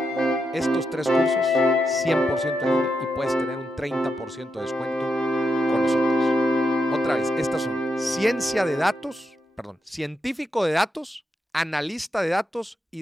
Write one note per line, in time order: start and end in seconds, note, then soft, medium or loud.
0.00 0.74 F5 loud
0.15 0.32 C3 medium
0.15 0.31 C4 medium
0.15 0.34 E4 medium
0.15 0.34 G4 medium
0.59 0.76 C3 medium
0.59 0.75 C4 medium
0.59 0.78 E4 medium
0.59 0.77 G4 medium
1.06 1.22 C3 loud
1.06 1.23 C4 medium
1.06 1.24 F4 loud
1.06 1.25 A4 medium
1.06 2.12 E5 loud
1.55 1.71 C3 loud
1.55 1.72 C4 medium
1.55 1.73 F4 medium
1.55 1.73 A4 medium
2.07 2.23 C3 medium
2.07 2.25 C4 medium
2.07 2.26 F4 medium
2.07 2.25 A4 medium
2.07 2.67 D5 loud
2.63 2.79 C3 medium
2.63 2.80 C4 medium
2.63 2.82 F4 medium
2.63 2.81 A4 medium
2.63 3.25 C5 loud
3.23 3.39 C3 medium
3.23 3.42 C4 medium
3.23 3.42 F4 medium
3.23 3.42 A4 medium
3.91 4.07 C3 medium
3.91 4.07 C4 medium
3.91 4.09 F4 medium
3.91 4.08 A4 medium
4.57 8.81 C3 medium
4.57 8.83 C4 medium
4.57 8.84 E4 medium
4.57 8.83 G4 medium
4.57 8.83 C5 medium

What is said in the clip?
Estos tres cursos 100% en línea y puedes tener un 30% de descuento con nosotros. Otra vez, estas son ciencia de datos, perdón, científico de datos, analista de datos y